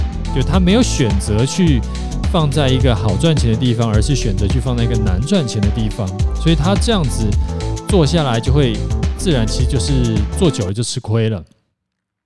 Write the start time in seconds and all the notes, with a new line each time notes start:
Already playing: E3 A3 C4 G4
0.12 E1, closed hi-hat, cabasa
0.24 E3 A3 C4 A4, open hi-hat
0.41 closed hi-hat, cabasa
0.53 kick, closed hi-hat, cabasa
0.69 E2, closed hi-hat, cabasa
0.82 A1, open hi-hat
0.97 closed hi-hat, cabasa
1.10 kick, snare, closed hi-hat, cabasa
1.26 D2, closed hi-hat, cabasa
1.39 open hi-hat
1.54 closed hi-hat, cabasa
1.66 B1 D3 A3 B3 F#4, kick, closed hi-hat, cabasa
1.83 closed hi-hat, cabasa
1.95 open hi-hat
2.11 F#1, closed hi-hat, cabasa
2.24 kick, snare, closed hi-hat, cabasa
2.39 F#1, closed hi-hat, cabasa
2.51 D3 A3 B3 A4, open hi-hat
2.68 closed hi-hat, cabasa
2.80 kick, closed hi-hat, cabasa
2.96 F#1, closed hi-hat, cabasa
3.09 B1, open hi-hat
3.24 closed hi-hat, cabasa
3.37 kick, snare, closed hi-hat, cabasa
3.53 E2, closed hi-hat, cabasa
3.65 open hi-hat
3.81 closed hi-hat, cabasa
3.93 E1 E3 G3 D4 F#4, kick, closed hi-hat, cabasa
4.09 closed hi-hat, cabasa
4.22 open hi-hat
4.38 E2, kick, closed hi-hat, cabasa
4.50 kick, snare, closed hi-hat, cabasa
4.66 B1, closed hi-hat, cabasa
4.78 E3 G3 D4 G4, open hi-hat
4.94 closed hi-hat, cabasa
5.07 G1, kick, closed hi-hat, cabasa
5.22 closed hi-hat, cabasa
5.34 open hi-hat
5.50 closed hi-hat, cabasa
5.63 E3 G3 D4 F#4, kick, snare, closed hi-hat, cabasa
5.79 E1, closed hi-hat, cabasa
5.91 open hi-hat
6.07 closed hi-hat, cabasa
6.19 A1 E3 A3 C4 G4, kick, closed hi-hat, cabasa
6.35 closed hi-hat, cabasa
6.47 open hi-hat
6.63 A2, closed hi-hat, cabasa
6.76 kick, snare, closed hi-hat, cabasa
6.91 E1, closed hi-hat, cabasa
7.04 E3 A3 C4 A4, open hi-hat
7.20 closed hi-hat, cabasa
7.32 kick, closed hi-hat, cabasa
7.48 E2, closed hi-hat, cabasa
7.60 A1, open hi-hat
7.76 closed hi-hat, cabasa
7.89 kick, snare, closed hi-hat, cabasa
8.05 D2, closed hi-hat, cabasa
8.18 open hi-hat
8.34 closed hi-hat, cabasa
8.45 A1 E3 A3 C4 G4, kick, closed hi-hat, cabasa
8.62 closed hi-hat, cabasa
8.74 open hi-hat
8.90 A2, kick, closed hi-hat, cabasa
9.03 kick, snare, closed hi-hat, cabasa
9.19 E1, closed hi-hat, cabasa
9.30 E3 A3 C4 A4, open hi-hat
9.47 closed hi-hat, cabasa
9.60 kick, closed hi-hat, cabasa
9.75 E2, closed hi-hat, cabasa
9.88 A1, open hi-hat
10.04 closed hi-hat, cabasa
10.16 kick, snare, closed hi-hat, cabasa
10.32 D2, closed hi-hat, cabasa
10.45 open hi-hat
10.61 closed hi-hat, cabasa